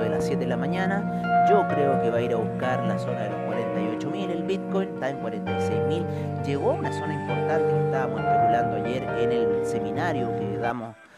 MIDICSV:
0, 0, Header, 1, 2, 480
1, 0, Start_track
1, 0, Tempo, 936037
1, 1340, Time_signature, 3, 2, 24, 8
1, 2293, Tempo, 1018676
1, 2773, Tempo, 890208
1, 5584, End_track
2, 0, Start_track
2, 0, Title_t, "Harp"
2, 0, Program_c, 0, 46
2, 0, Note_on_c, 0, 39, 67
2, 0, Note_on_c, 0, 53, 60
2, 0, Note_on_c, 0, 58, 60
2, 0, Note_on_c, 0, 65, 62
2, 0, Note_on_c, 0, 66, 76
2, 0, Note_on_c, 0, 70, 76
2, 0, Note_on_c, 0, 75, 96
2, 0, Note_on_c, 0, 82, 76
2, 10, Note_on_c, 0, 46, 50
2, 140, Note_off_c, 0, 58, 0
2, 143, Note_on_c, 0, 54, 56
2, 263, Note_on_c, 0, 58, 56
2, 379, Note_off_c, 0, 65, 0
2, 385, Note_on_c, 0, 65, 54
2, 500, Note_off_c, 0, 58, 0
2, 506, Note_on_c, 0, 58, 56
2, 626, Note_off_c, 0, 65, 0
2, 631, Note_on_c, 0, 65, 54
2, 634, Note_on_c, 0, 77, 98
2, 744, Note_off_c, 0, 54, 0
2, 750, Note_on_c, 0, 54, 51
2, 754, Note_on_c, 0, 73, 79
2, 860, Note_off_c, 0, 46, 0
2, 861, Note_off_c, 0, 75, 0
2, 865, Note_off_c, 0, 66, 0
2, 865, Note_on_c, 0, 46, 55
2, 867, Note_off_c, 0, 70, 0
2, 869, Note_on_c, 0, 66, 75
2, 869, Note_on_c, 0, 75, 93
2, 875, Note_on_c, 0, 70, 67
2, 890, Note_off_c, 0, 82, 0
2, 952, Note_off_c, 0, 73, 0
2, 977, Note_off_c, 0, 54, 0
2, 984, Note_on_c, 0, 54, 54
2, 1099, Note_off_c, 0, 46, 0
2, 1105, Note_on_c, 0, 46, 52
2, 1221, Note_off_c, 0, 54, 0
2, 1227, Note_on_c, 0, 54, 51
2, 1342, Note_on_c, 0, 47, 68
2, 1344, Note_on_c, 0, 73, 93
2, 1358, Note_off_c, 0, 53, 0
2, 1359, Note_off_c, 0, 39, 0
2, 1361, Note_off_c, 0, 46, 0
2, 1363, Note_off_c, 0, 65, 0
2, 1363, Note_off_c, 0, 77, 0
2, 1452, Note_off_c, 0, 54, 0
2, 1458, Note_on_c, 0, 54, 53
2, 1570, Note_off_c, 0, 58, 0
2, 1570, Note_off_c, 0, 75, 0
2, 1575, Note_on_c, 0, 58, 57
2, 1577, Note_on_c, 0, 75, 90
2, 1689, Note_off_c, 0, 73, 0
2, 1691, Note_on_c, 0, 63, 53
2, 1695, Note_on_c, 0, 73, 83
2, 1775, Note_off_c, 0, 75, 0
2, 1801, Note_off_c, 0, 58, 0
2, 1805, Note_off_c, 0, 66, 0
2, 1806, Note_off_c, 0, 63, 0
2, 1806, Note_on_c, 0, 58, 51
2, 1807, Note_on_c, 0, 71, 91
2, 1811, Note_on_c, 0, 63, 65
2, 1812, Note_on_c, 0, 66, 67
2, 1894, Note_off_c, 0, 73, 0
2, 1916, Note_off_c, 0, 54, 0
2, 1922, Note_on_c, 0, 54, 53
2, 2033, Note_off_c, 0, 58, 0
2, 2039, Note_on_c, 0, 58, 52
2, 2153, Note_off_c, 0, 54, 0
2, 2160, Note_on_c, 0, 54, 54
2, 2275, Note_off_c, 0, 58, 0
2, 2281, Note_on_c, 0, 58, 51
2, 2389, Note_off_c, 0, 54, 0
2, 2395, Note_on_c, 0, 54, 52
2, 2516, Note_off_c, 0, 58, 0
2, 2522, Note_on_c, 0, 58, 49
2, 2636, Note_off_c, 0, 54, 0
2, 2641, Note_on_c, 0, 54, 52
2, 2758, Note_on_c, 0, 43, 64
2, 2760, Note_off_c, 0, 70, 0
2, 2762, Note_on_c, 0, 79, 102
2, 2765, Note_on_c, 0, 70, 70
2, 2768, Note_on_c, 0, 74, 72
2, 2786, Note_off_c, 0, 54, 0
2, 2791, Note_off_c, 0, 71, 0
2, 2794, Note_off_c, 0, 47, 0
2, 2794, Note_off_c, 0, 63, 0
2, 2794, Note_off_c, 0, 66, 0
2, 2890, Note_on_c, 0, 50, 53
2, 3016, Note_on_c, 0, 55, 55
2, 3129, Note_off_c, 0, 58, 0
2, 3136, Note_on_c, 0, 58, 54
2, 3253, Note_on_c, 0, 62, 56
2, 3375, Note_on_c, 0, 67, 60
2, 3492, Note_off_c, 0, 62, 0
2, 3497, Note_on_c, 0, 62, 57
2, 3501, Note_on_c, 0, 81, 97
2, 3613, Note_off_c, 0, 55, 0
2, 3620, Note_on_c, 0, 55, 54
2, 3733, Note_off_c, 0, 79, 0
2, 3734, Note_off_c, 0, 50, 0
2, 3739, Note_on_c, 0, 50, 51
2, 3740, Note_off_c, 0, 74, 0
2, 3741, Note_off_c, 0, 70, 0
2, 3741, Note_on_c, 0, 79, 103
2, 3745, Note_on_c, 0, 70, 77
2, 3748, Note_on_c, 0, 74, 73
2, 3853, Note_off_c, 0, 55, 0
2, 3860, Note_on_c, 0, 55, 54
2, 3969, Note_off_c, 0, 50, 0
2, 3976, Note_on_c, 0, 50, 52
2, 4087, Note_off_c, 0, 55, 0
2, 4093, Note_on_c, 0, 55, 53
2, 4098, Note_on_c, 0, 76, 86
2, 4216, Note_on_c, 0, 39, 67
2, 4222, Note_on_c, 0, 77, 94
2, 4229, Note_off_c, 0, 43, 0
2, 4234, Note_off_c, 0, 50, 0
2, 4235, Note_off_c, 0, 81, 0
2, 4301, Note_off_c, 0, 76, 0
2, 4337, Note_on_c, 0, 46, 52
2, 4455, Note_off_c, 0, 55, 0
2, 4462, Note_on_c, 0, 55, 53
2, 4572, Note_off_c, 0, 58, 0
2, 4577, Note_off_c, 0, 74, 0
2, 4578, Note_on_c, 0, 58, 57
2, 4583, Note_on_c, 0, 74, 90
2, 4698, Note_off_c, 0, 62, 0
2, 4703, Note_off_c, 0, 70, 0
2, 4704, Note_on_c, 0, 62, 56
2, 4706, Note_off_c, 0, 67, 0
2, 4706, Note_on_c, 0, 75, 93
2, 4710, Note_on_c, 0, 70, 70
2, 4712, Note_on_c, 0, 67, 68
2, 4784, Note_off_c, 0, 74, 0
2, 4816, Note_off_c, 0, 58, 0
2, 4822, Note_on_c, 0, 58, 58
2, 4830, Note_off_c, 0, 77, 0
2, 4927, Note_off_c, 0, 62, 0
2, 4933, Note_on_c, 0, 62, 55
2, 5052, Note_off_c, 0, 55, 0
2, 5058, Note_on_c, 0, 55, 52
2, 5168, Note_off_c, 0, 46, 0
2, 5175, Note_on_c, 0, 46, 55
2, 5292, Note_off_c, 0, 55, 0
2, 5299, Note_on_c, 0, 55, 57
2, 5418, Note_off_c, 0, 46, 0
2, 5425, Note_on_c, 0, 46, 53
2, 5538, Note_off_c, 0, 55, 0
2, 5541, Note_off_c, 0, 79, 0
2, 5544, Note_on_c, 0, 55, 57
2, 5548, Note_on_c, 0, 79, 93
2, 5584, Note_off_c, 0, 39, 0
2, 5584, Note_off_c, 0, 46, 0
2, 5584, Note_off_c, 0, 55, 0
2, 5584, Note_off_c, 0, 58, 0
2, 5584, Note_off_c, 0, 62, 0
2, 5584, Note_off_c, 0, 67, 0
2, 5584, Note_off_c, 0, 70, 0
2, 5584, Note_off_c, 0, 75, 0
2, 5584, Note_off_c, 0, 79, 0
2, 5584, End_track
0, 0, End_of_file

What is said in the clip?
de las 7 de la mañana. Yo creo que va a ir a buscar la zona de los 48.000 el Bitcoin, está en 46.000. Llegó a una zona importante que estábamos especulando ayer en el seminario que damos